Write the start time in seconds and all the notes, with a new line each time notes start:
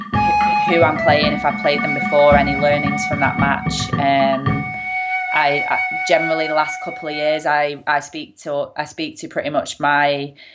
0.01 high woodblock
0.13 G#5, taiko, taiko low-mid, taiko high, high woodblock
0.26 taiko high
0.41 taiko rim, taiko high, high woodblock
0.56 high woodblock
0.67 F#5, taiko high, high woodblock
0.81 taiko low-mid, taiko high
0.90 F#5
0.95 E5, taiko high, high woodblock
1.08 taiko low-mid, taiko high, high woodblock
1.22 F#5, taiko, taiko low-mid, taiko high, high woodblock
1.36 taiko high
1.49 taiko high, high woodblock
1.63 taiko high, high woodblock
1.76 taiko high, high woodblock
1.90 taiko high
2.03 taiko high, high woodblock
2.17 taiko high, high woodblock
2.30 taiko, taiko low-mid, taiko mid, taiko high, high woodblock
2.44 taiko low-mid, taiko mid, taiko high
2.57 taiko low-mid, taiko mid, taiko high, high woodblock
2.70 taiko low-mid, taiko mid, taiko high, high woodblock
2.84 taiko low-mid, taiko mid, taiko high, high woodblock
2.98 taiko high
3.11 taiko low-mid, taiko mid, taiko high, high woodblock
3.25 taiko low-mid, taiko mid, high woodblock
3.38 taiko, taiko low-mid, taiko mid, taiko high, high woodblock
3.52 taiko high
3.66 taiko, taiko low-mid, taiko mid, taiko high, high woodblock
3.79 taiko low-mid, taiko mid, taiko high, high woodblock
3.92 taiko low-mid, taiko mid, taiko high, high woodblock
4.07 taiko high
4.19 taiko high, high woodblock
4.33 taiko high, high woodblock
4.46 F#5, taiko, taiko low-mid, taiko mid, taiko high, high woodblock